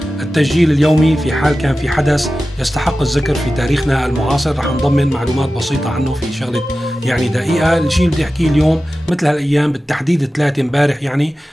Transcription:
Already playing: hollow-body jazz guitar A#3 D4 E4
0.01 tonewheel organ G2, kick, ride
0.34 ride
0.49 tonewheel organ E2, kick, snare, hi-hat pedal, ride
0.80 tonewheel organ E2 A4, snare, ride
0.97 tonewheel organ D2, hollow-body jazz guitar A#3 D4 E4, kick, ride
1.29 tonewheel organ G4, ride
1.44 tonewheel organ C2, kick, snare, hi-hat pedal, ride
1.51 tonewheel organ E4
1.77 tonewheel organ F4, ride
1.91 tonewheel organ F1, kick, ride
2.24 hollow-body jazz guitar F3 A3 D#4 G4, ride
2.39 tonewheel organ G1, kick, snare, hi-hat pedal, ride
2.71 tonewheel organ A4, ride
2.86 tonewheel organ A1, kick, ride
3.19 ride
3.23 tonewheel organ G4
3.35 tonewheel organ A#1, hollow-body jazz guitar F3 A3 D#4 G4, kick, snare, hi-hat pedal, ride
3.40 tonewheel organ F4
3.67 tonewheel organ G4, ride
3.82 tonewheel organ C2, kick, ride
4.15 hollow-body jazz guitar E3 A#3 D4, ride
4.30 tonewheel organ D2, kick, snare, hi-hat pedal, ride
4.62 hollow-body jazz guitar E3 A#3 D4, tonewheel organ C5, ride
4.79 tonewheel organ E2, kick, ride
5.10 tonewheel organ E2 A#4, ride
5.26 tonewheel organ F2, kick, snare, hi-hat pedal, ride
5.30 tonewheel organ G4
5.58 tonewheel organ F2 A4, snare, ride
5.73 tonewheel organ G2, hollow-body jazz guitar E3 A#3 D4, kick, ride
5.90 tonewheel organ E2
6.06 tonewheel organ C2, ride
6.22 tonewheel organ A2, kick, snare, hi-hat pedal, ride
6.53 tonewheel organ A2 C5, ride
6.69 tonewheel organ A#2, kick, ride
7.02 tonewheel organ A#4, ride
7.16 tonewheel organ G2, kick, snare, hi-hat pedal, ride
7.21 tonewheel organ G4
7.48 hollow-body jazz guitar F3 A3 D#4 G4, tonewheel organ C5, ride
7.64 tonewheel organ F2, kick, ride
7.96 kick, ride
8.12 tonewheel organ C2, kick, snare, hi-hat pedal, ride
8.43 hollow-body jazz guitar F3 A3 D#4 G4, ride
8.60 tonewheel organ D#2, kick, ride
8.92 ride

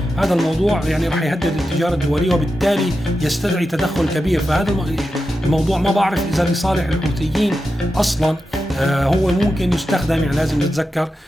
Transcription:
Already playing: fingered electric bass A#1, clean electric guitar C3
0.10 closed hi-hat
0.23 kick, snare, closed hi-hat
0.39 muted clean electric guitar stroke, snare
0.52 fingered electric bass A#1, closed hi-hat
0.69 clean electric guitar F3, closed hi-hat
0.82 fingered electric bass A#1, open hi-hat
0.99 snare, closed hi-hat
1.12 clean electric guitar F3, closed hi-hat
1.42 clean electric guitar G3, kick, snare, closed hi-hat
1.58 fingered electric bass D#2, kick, snare, closed hi-hat
1.71 clean electric guitar F3, closed hi-hat
1.89 fingered electric bass C#2, closed hi-hat
2.01 clean electric guitar D#3, closed hi-hat
2.18 clean electric guitar F3, kick, closed hi-hat
2.31 fingered electric bass A#1, clean electric guitar C3, kick, closed hi-hat
2.48 closed hi-hat
2.61 kick, snare, closed hi-hat
2.77 clean electric guitar C#3, snare
2.90 fingered electric bass A#1, closed hi-hat
3.06 clean electric guitar F3, closed hi-hat
3.20 fingered electric bass A#1, open hi-hat
3.49 clean electric guitar F3, closed hi-hat
3.79 clean electric guitar G3, kick, snare, closed hi-hat
3.96 fingered electric bass D#2, kick, snare, closed hi-hat
4.08 clean electric guitar F3, closed hi-hat
4.26 fingered electric bass C#2
4.38 clean electric guitar D#3, kick, open hi-hat
4.54 clean electric guitar F3, kick, closed hi-hat
4.67 fingered electric bass A#1, clean electric guitar C3, kick, closed hi-hat
4.86 closed hi-hat
4.98 kick, snare, closed hi-hat
5.13 clean electric guitar C#3, snare
5.28 fingered electric bass A#1, snare, closed hi-hat
5.44 clean electric guitar F3, closed hi-hat
5.57 fingered electric bass A#1, open hi-hat
5.75 closed hi-hat
5.86 clean electric guitar F3, closed hi-hat
6.16 clean electric guitar G3, kick, snare, closed hi-hat
6.33 fingered electric bass D#2, kick, snare, closed hi-hat
6.46 clean electric guitar F3, closed hi-hat
6.63 fingered electric bass C#2, closed hi-hat
6.75 clean electric guitar D#3, closed hi-hat
6.91 clean electric guitar F3, kick, closed hi-hat
7.03 fingered electric bass A#1, clean electric guitar C3, kick, closed hi-hat
7.22 closed hi-hat
7.35 kick, snare, closed hi-hat
7.50 clean electric guitar C#3, snare
7.65 fingered electric bass A#1, closed hi-hat
7.80 clean electric guitar F3, closed hi-hat
7.94 fingered electric bass A#1, open hi-hat
8.23 muted clean electric guitar stroke, closed hi-hat
8.53 clean electric guitar G3, kick, snare, closed hi-hat
8.70 fingered electric bass D#2, kick, snare, closed hi-hat
8.83 clean electric guitar F3, closed hi-hat
9.00 fingered electric bass C#2
9.13 clean electric guitar D#3, kick, open hi-hat
9.29 clean electric guitar F3, kick, snare, closed hi-hat
9.42 fingered electric bass A#1, clean electric guitar C3, kick, closed hi-hat
9.59 closed hi-hat
9.72 kick, snare, closed hi-hat
9.89 clean electric guitar C#3, snare
10.01 fingered electric bass A#1, closed hi-hat
10.18 clean electric guitar F3, closed hi-hat
10.31 fingered electric bass A#1, snare, open hi-hat
10.49 snare, closed hi-hat
10.61 clean electric guitar F3, closed hi-hat

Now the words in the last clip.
هذا الموضوع يعني راح يهدد التجارة الدولية وبالتالي يستدعي تدخل كبير. فهذا الموضوع ما بعرف إذا لصالح الحوثيين أصلا آه، هو ممكن يستخدم يعني لازم نتذكر